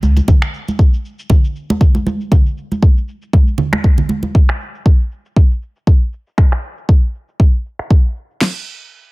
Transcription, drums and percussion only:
0.03 high conga, cabasa
0.17 closed hi-hat, high conga, cabasa
0.28 kick, low conga, cabasa
0.42 finger snap, cabasa
0.54 cabasa
0.68 high conga, cabasa
0.79 kick, cabasa
0.94 cabasa
1.05 cabasa
1.19 cabasa
1.30 kick, low conga, cabasa
1.44 cabasa
1.56 cabasa
1.70 high conga, cabasa
1.81 kick, low conga, cabasa
1.95 high conga, cabasa
2.07 high conga, cabasa
2.21 cabasa
2.32 kick, low conga, cabasa
2.46 cabasa
2.58 cabasa
2.72 high conga, cabasa
2.83 kick, cabasa
2.97 cabasa
3.08 cabasa
3.22 cabasa
3.33 kick, high conga, cabasa
3.47 cabasa
3.58 low conga, cabasa
3.73 finger snap, high conga
3.84 kick, high conga, cabasa
3.98 low conga, cabasa
4.09 high conga, cabasa
4.23 high conga, cabasa
4.35 kick, cabasa
4.49 finger snap, cabasa
4.61 cabasa
4.75 cabasa
4.86 kick
5.00 cabasa
5.11 cabasa
5.25 cabasa
5.36 kick
5.50 cabasa
5.62 cabasa
5.76 cabasa
5.87 kick
6.01 cabasa
6.13 cabasa
6.27 cabasa
6.38 finger snap, kick
6.52 finger snap, cabasa
6.64 cabasa
6.78 cabasa
6.89 kick
7.03 cabasa
7.15 cabasa
7.28 cabasa
7.40 kick
7.54 cabasa
7.66 cabasa
7.79 finger snap, cabasa
7.91 kick
8.16 cabasa
8.31 cabasa
8.41 snare, crash

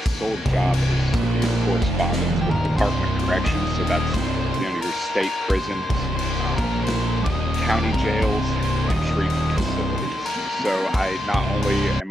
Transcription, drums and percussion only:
0.06 kick, crash
0.46 kick, crash
0.74 crash
1.14 kick, crash
1.42 snare, crash
1.82 kick, crash
1.98 snare
2.12 snare
2.30 high tom
2.51 mid tom
2.65 floor tom
2.78 kick, crash
3.19 crash
3.46 kick, crash
3.87 crash
4.14 kick, snare, crash
4.54 crash
4.82 crash
5.23 crash
5.50 kick, crash
5.90 kick, crash
6.19 crash
6.58 kick, crash
6.87 snare, crash
7.26 kick, crash
7.54 crash
7.94 kick, crash
8.22 kick, crash
8.62 crash
8.90 kick, crash
9.30 crash
9.58 kick, snare, crash
9.98 crash
10.26 crash
10.65 crash
10.94 kick, crash
11.34 kick, crash
11.62 crash

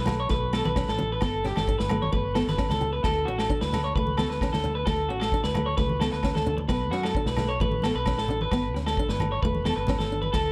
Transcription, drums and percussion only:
0.07 snare, low conga, low agogo
0.30 kick, snare
0.53 snare, low agogo
0.65 high conga
0.76 kick, snare, low agogo
0.89 snare
0.99 low conga
1.21 kick, snare, low conga, low agogo
1.45 snare, low conga
1.56 snare, high conga, low agogo
1.68 kick
1.80 snare
1.89 low conga, low agogo
2.03 high conga
2.13 kick, high conga
2.35 snare, low agogo
2.48 snare, high conga
2.58 kick, snare, low agogo
2.70 snare, high conga
2.82 low conga
3.04 kick, snare, low agogo
3.39 snare, low agogo
3.50 kick
3.61 snare
3.73 snare, low conga, low agogo
3.96 kick
4.07 high conga
4.17 snare, high conga, low agogo
4.31 snare
4.41 kick, snare, low agogo
4.53 snare, high conga
4.65 low conga
4.87 kick, snare, low agogo
5.21 snare, low agogo
5.32 kick
5.44 snare
5.55 low conga, low agogo
5.78 kick, snare
5.89 high conga
6.01 snare, high conga, low agogo
6.13 snare
6.23 kick, snare, low agogo
6.35 snare, high conga
6.47 low conga
6.58 high conga
6.68 kick, snare, low agogo
6.92 snare
7.03 snare, low agogo
7.15 kick
7.27 snare
7.37 snare, low conga, low agogo
7.60 kick
7.72 high conga
7.82 snare, high conga, low agogo
8.06 kick, snare, low agogo
8.18 snare
8.28 low conga
8.41 high conga
8.51 kick, snare, low agogo
8.76 snare
8.87 snare, low agogo
8.97 kick
9.09 snare
9.20 high conga, low conga, low agogo
9.43 kick
9.55 high conga
9.65 snare, high conga, low agogo
9.87 kick, snare, low conga, low agogo
10.00 snare, high conga
10.23 high conga
10.34 kick, snare, low agogo

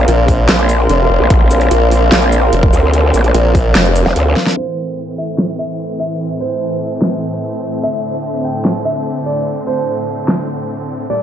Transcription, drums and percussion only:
0.08 closed hi-hat
0.28 kick, open hi-hat
0.49 snare, clap, closed hi-hat
0.59 closed hi-hat
0.69 closed hi-hat, shaker
0.89 closed hi-hat
1.30 kick, closed hi-hat
1.51 closed hi-hat, shaker
1.61 closed hi-hat
1.71 closed hi-hat
1.92 open hi-hat
2.12 snare, clap, closed hi-hat
2.22 closed hi-hat
2.32 closed hi-hat, shaker
2.53 closed hi-hat
2.63 kick
2.73 shaker
2.94 closed hi-hat
3.14 closed hi-hat, shaker
3.24 closed hi-hat
3.34 closed hi-hat
3.55 kick, open hi-hat
3.75 snare, clap, closed hi-hat
3.86 closed hi-hat
3.96 closed hi-hat, shaker
4.06 snare
4.16 closed hi-hat
4.36 snare
4.47 snare
5.38 snare
5.59 shaker
6.41 shaker
7.02 snare
7.22 shaker
8.04 shaker
8.65 snare
8.85 shaker
9.26 shaker
9.67 shaker
10.28 snare
10.49 shaker

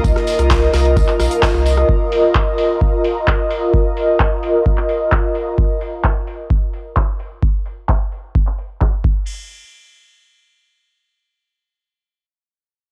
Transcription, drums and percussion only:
0.04 kick, closed hi-hat, tambourine
0.16 cross-stick, snare, closed hi-hat
0.27 open hi-hat, tambourine
0.39 cross-stick, closed hi-hat
0.50 kick, snare, clap, closed hi-hat, tambourine
0.62 closed hi-hat
0.73 cross-stick, snare, open hi-hat, tambourine
0.85 closed hi-hat
0.97 kick, cross-stick, closed hi-hat, tambourine
1.08 clap, closed hi-hat
1.20 cross-stick, open hi-hat, tambourine
1.31 closed hi-hat
1.43 kick, snare, clap, closed hi-hat, tambourine
1.55 cross-stick, closed hi-hat
1.66 open hi-hat, tambourine
1.78 cross-stick, closed hi-hat
1.89 kick
2.12 open hi-hat
2.35 kick, clap
2.58 open hi-hat
2.81 kick
3.04 open hi-hat
3.27 kick, clap
3.50 open hi-hat
3.74 kick
3.97 open hi-hat
4.20 kick, clap
4.43 open hi-hat
4.66 kick
4.77 clap
4.89 open hi-hat
5.12 kick, clap
5.35 open hi-hat
5.58 kick
5.81 open hi-hat
6.04 kick, clap
6.27 open hi-hat
6.50 kick
6.74 open hi-hat
6.97 kick, clap
7.20 open hi-hat
7.43 kick
7.66 open hi-hat
7.89 kick, clap
8.12 open hi-hat
8.35 kick
8.47 clap
8.58 open hi-hat
8.81 kick, clap
9.04 kick, crash

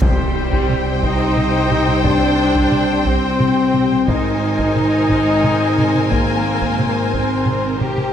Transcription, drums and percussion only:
0.02 taiko
0.53 taiko
0.69 taiko mid
1.03 taiko
1.20 taiko rim
1.37 taiko mid
1.72 taiko mid
1.88 taiko mid
2.04 taiko
2.56 taiko
2.72 taiko mid
3.06 taiko
3.40 taiko mid
3.75 taiko mid
3.91 taiko mid
4.08 taiko
4.59 taiko
4.76 taiko mid
5.10 taiko
5.44 taiko mid
5.78 taiko mid
5.95 taiko mid
6.12 taiko
6.62 taiko
6.80 taiko mid
7.14 taiko
7.47 taiko mid
7.81 taiko mid
7.98 taiko mid

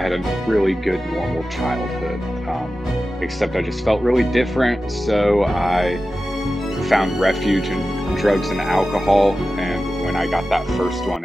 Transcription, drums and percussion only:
0.25 taiko
1.23 taiko low-mid
2.87 taiko
3.84 taiko low-mid
5.47 taiko
6.45 taiko low-mid
8.07 taiko
9.06 taiko low-mid
10.69 taiko

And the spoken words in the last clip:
had a really good normal childhood, um, except I just felt really different. So I found refuge in drugs and alcohol. And when I got that first one